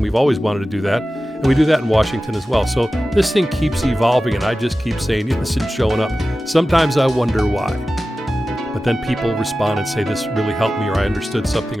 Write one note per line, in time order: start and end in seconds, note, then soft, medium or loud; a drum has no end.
0.00 0.11 A1 medium
0.00 0.25 A3 medium
0.00 0.26 B3 medium
0.00 0.26 D4 medium
0.00 0.28 F4 loud
0.16 closed hi-hat medium
0.25 1.22 E3 medium
0.25 1.23 A3 medium
0.25 0.55 B3 medium
0.25 0.56 D4 medium
0.25 0.56 F#4 loud
0.75 0.85 B3 soft
0.75 0.85 E4 medium
0.85 1.14 C#4 medium
0.85 1.14 F#4 medium
0.85 1.46 E5 medium
1.15 1.34 D4 medium
1.15 1.34 G#4 medium
1.35 1.63 E4 medium
1.35 1.63 A4 medium
1.44 1.59 B1 loud
1.44 2.30 A3 medium
1.44 1.60 D4 loud
1.44 2.31 F#4 medium
1.44 1.61 A4 loud
1.44 1.61 B4 loud
1.44 2.06 F#5 loud
1.44 kick loud
1.44 closed hi-hat medium
1.44 crash loud
1.64 closed hi-hat medium
1.74 closed hi-hat medium
1.93 2.01 A1 loud
1.93 2.02 D4 medium
1.93 2.02 A4 medium
1.93 2.02 B4 medium
1.93 kick medium
1.93 closed hi-hat medium
2.04 2.20 D4 medium
2.04 2.20 A4 medium
2.04 2.20 B4 medium
2.04 2.65 G#5 medium
2.04 snare loud
2.04 clap medium
2.04 closed hi-hat medium
2.23 closed hi-hat medium
2.33 2.42 B1 soft
2.33 open hi-hat medium
2.53 2.61 B1 medium
2.53 2.62 D4 medium
2.53 2.62 A4 medium
2.53 2.62 B4 medium
2.53 kick medium
2.53 snare medium
2.53 closed hi-hat medium
2.63 2.78 B1 loud
2.63 2.91 F#5 medium
2.63 closed hi-hat medium
2.83 closed hi-hat medium
2.93 3.08 B2 loud
2.93 3.39 A3 medium
2.93 3.39 C#4 medium
2.93 3.09 D4 medium
2.93 3.40 D4 medium
2.93 3.40 F#4 medium
2.93 3.09 A4 medium
2.93 3.09 B4 medium
2.93 3.24 E5 medium
2.93 kick medium
2.93 closed hi-hat medium
3.12 kick medium
3.12 closed hi-hat medium
3.22 3.51 D5 medium
3.22 snare loud
3.22 clap loud
3.22 closed hi-hat medium
3.42 3.51 D4 medium
3.42 3.51 A4 medium
3.42 3.51 B4 medium
3.42 closed hi-hat soft
3.52 3.67 B1 loud
3.52 3.76 A3 medium
3.52 3.76 C#4 medium
3.52 3.77 D4 medium
3.52 3.77 F#4 medium
3.52 3.80 D5 medium
3.52 kick medium
3.52 open hi-hat medium
3.72 3.80 F1 loud
3.72 3.80 D4 medium
3.72 3.81 A4 medium
3.72 3.81 B4 medium
3.72 closed hi-hat soft
3.82 3.97 F#1 loud
3.82 4.68 A3 medium
3.82 4.68 B3 medium
3.82 3.98 E4 loud
3.82 4.68 E4 medium
3.82 3.98 G#4 medium
3.82 4.68 G#4 medium
3.82 3.99 A4 medium
3.82 3.99 B4 loud
3.82 4.13 E5 medium
3.82 closed hi-hat medium
4.02 closed hi-hat medium
4.12 5.57 C#5 medium
4.12 closed hi-hat medium
4.31 4.39 B1 loud
4.31 4.40 E4 medium
4.31 4.40 G#4 medium
4.31 4.40 A4 medium
4.31 4.40 B4 medium
4.31 kick medium
4.31 closed hi-hat medium
4.41 4.58 E4 medium
4.41 4.58 G#4 medium
4.41 4.58 A4 medium
4.41 4.58 B4 medium
4.41 snare loud
4.41 clap medium
4.41 closed hi-hat medium
4.61 closed hi-hat medium
4.71 4.80 A1 soft
4.71 kick medium
4.71 open hi-hat medium
4.91 4.99 A1 medium
4.91 4.99 E4 medium
4.91 4.99 G#4 medium
4.91 4.99 A4 medium
4.91 4.99 B4 medium
4.91 snare medium
4.91 closed hi-hat medium
5.01 5.16 F#1 loud
5.01 closed hi-hat medium
5.20 closed hi-hat medium
5.30 5.46 F#2 loud
5.30 5.77 A3 medium
5.30 5.77 B3 medium
5.30 5.47 E4 medium
5.30 5.77 E4 medium
5.30 5.47 G#4 medium
5.30 5.77 G#4 loud
5.30 5.47 A4 medium
5.30 5.47 B4 medium
5.30 kick medium
5.30 closed hi-hat medium
5.50 kick loud
5.50 closed hi-hat medium
5.60 5.68 E5 loud
5.60 snare loud
5.60 clap medium
5.60 closed hi-hat medium
5.80 5.88 F#2 loud
5.80 kick medium
5.80 closed hi-hat medium
5.89 6.14 A3 medium
5.89 6.14 B3 medium
5.89 6.06 E4 medium
5.89 6.14 E4 medium
5.89 6.06 G#4 medium
5.89 6.15 G#4 medium
5.89 6.06 A4 medium
5.89 6.06 B4 medium
5.89 6.75 F#5 loud
5.89 open hi-hat medium
6.09 6.17 A#1 loud
6.09 closed hi-hat soft
6.19 6.35 B1 loud
6.19 8.55 B2 medium
6.19 7.05 A3 medium
6.19 8.55 A3 medium
6.19 7.06 C#4 medium
6.19 6.36 D#4 medium
6.19 8.55 D#4 medium
6.19 7.06 D#4 medium
6.19 7.06 F#4 medium
6.19 6.36 A4 loud
6.19 6.36 B4 loud
6.19 kick loud
6.19 closed hi-hat medium
6.19 tambourine medium
6.40 closed hi-hat medium
6.49 closed hi-hat medium
6.49 tambourine medium
6.69 6.77 A1 medium
6.69 6.78 D#4 medium
6.69 6.78 A4 medium
6.69 6.78 B4 medium
6.69 kick medium
6.69 closed hi-hat medium
6.79 6.95 D#4 medium
6.79 6.96 A4 medium
6.79 6.96 B4 medium
6.79 7.41 G#5 loud
6.79 snare loud
6.79 clap medium
6.79 closed hi-hat medium
6.79 tambourine medium
6.99 closed hi-hat medium
7.08 7.17 B1 soft
7.08 open hi-hat medium
7.08 tambourine medium
7.28 7.36 B1 medium
7.28 7.37 D#4 medium
7.28 7.37 A4 medium
7.28 7.37 B4 medium
7.28 kick medium
7.28 snare medium
7.28 closed hi-hat medium
7.39 7.54 B1 loud
7.39 7.90 F#5 loud
7.39 closed hi-hat medium
7.39 tambourine medium
7.58 closed hi-hat medium
7.68 7.83 B2 loud
7.68 8.14 A3 medium
7.68 8.15 C#4 medium
7.68 7.84 D#4 medium
7.68 8.15 D#4 medium
7.68 8.15 F#4 medium
7.68 7.85 A4 medium
7.68 7.85 B4 medium
7.68 kick loud
7.68 closed hi-hat medium
7.68 tambourine medium
7.88 8.29 A5 loud
7.88 kick medium
7.88 closed hi-hat medium
7.98 snare loud
7.98 clap loud
7.98 closed hi-hat medium
7.98 tambourine loud
8.17 8.26 D#4 medium
8.17 8.26 A4 medium
8.17 8.26 B4 medium
8.17 closed hi-hat medium
8.27 8.43 B1 medium
8.27 8.52 A3 medium
8.27 8.52 C#4 medium
8.27 8.52 D#4 medium
8.27 8.53 F#4 medium
8.27 8.83 G#5 loud
8.27 kick medium
8.27 open hi-hat medium
8.47 8.55 C2 medium
8.47 8.56 D#4 medium
8.47 8.56 A4 medium
8.47 8.56 B4 medium
8.47 closed hi-hat medium
8.57 10.93 C#3 medium
8.57 10.93 B3 medium
8.57 9.43 B3 medium
8.57 9.44 C#4 medium
8.57 8.73 E4 medium
8.57 10.93 E4 medium
8.57 9.44 E4 medium
8.57 8.67 F#4 medium
8.57 8.74 B4 medium
8.57 8.74 C#5 loud
8.65 9.47 G#4 medium
8.88 9.18 F#5 loud
9.07 9.15 E4 medium
9.07 9.15 B4 medium
9.07 9.15 C#5 medium
9.17 9.33 E4 medium
9.17 9.33 B4 medium
9.17 9.33 C#5 medium
9.17 9.37 E5 loud
9.37 9.45 G#5 loud
9.47 9.77 G#5 loud
9.66 9.74 E4 medium
9.66 9.74 B4 medium
9.66 9.75 C#5 medium
9.76 10.07 F#5 loud
10.06 10.52 B3 medium
10.06 10.52 C#4 medium
10.06 10.15 D4 medium
10.06 10.22 E4 medium
10.06 10.22 B4 medium
10.06 10.53 B4 medium
10.06 10.22 C#5 medium
10.06 10.34 E5 medium
10.36 10.64 G#4 loud
10.36 10.82 E5 medium
10.65 10.89 B3 medium
10.65 10.89 C#4 medium
10.65 10.81 E4 medium
10.65 10.89 E4 medium
10.65 10.96 G#4 loud
10.65 10.90 G#4 medium
10.65 10.81 B4 medium
10.65 10.82 C#5 medium
10.95 11.17 F#1 loud
10.95 11.77 B2 medium
10.95 11.77 A3 medium
10.95 11.77 B3 medium
10.95 11.77 E4 medium
10.95 11.37 F#4 loud
10.95 11.77 G#4 medium
10.95 kick loud
10.95 closed hi-hat medium
10.95 tambourine medium
11.15 closed hi-hat medium
11.25 closed hi-hat medium
11.25 tambourine medium
11.35 11.45 C#4 medium
11.44 11.52 A1 loud
11.44 11.77 D4 medium
11.44 kick loud
11.44 closed hi-hat medium
11.54 snare loud
11.54 clap loud
11.54 closed hi-hat medium
11.54 tambourine medium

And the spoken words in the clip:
We've always wanted to do that. And we do that in Washington as well. So this thing keeps evolving, and I just keep saying yes and showing up. Sometimes I wonder why. But then people respond and say, This really helped me, or I understood something,